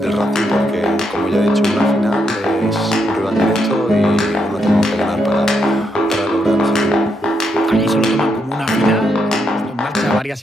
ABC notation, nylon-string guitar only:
X:1
M:4/4
L:1/8
Q:1/4=188
K:C#m
V:1 name="Nylon-string guitar"
[C,G,CEG]2 [CEG] [C,G,CEG] [G,CEG] [CEG] z [CEG] | [C,G,CEG]2 [CEG] [C,G,CEG] [G,CEG] [CEG] z [CEG] | [A,,E,A,CEA]2 [A,CEA]2 z [A,,E,A,CEA] [A,CEA] [A,CEA] | [G,,D,G,^B,DG]2 [G,B,G]2 z [G,,D,G,B,DG] [G,B,DG] [G,B,DG] |
[C,G,CEG]3 [CEG] z [CEG]2 [CEG] | [C,G,CEG]3 [CEG] z [CEG]2 [CEG] | [A,,E,A,CEA]2 [A,CEA] [A,CEA] z2 [A,CEA] [A,,E,A,CEA] | [G,,D,G,^B,DG]2 [G,B,DG] [G,B,DG] z2 [G,B,DG] [G,,D,G,B,DG] |]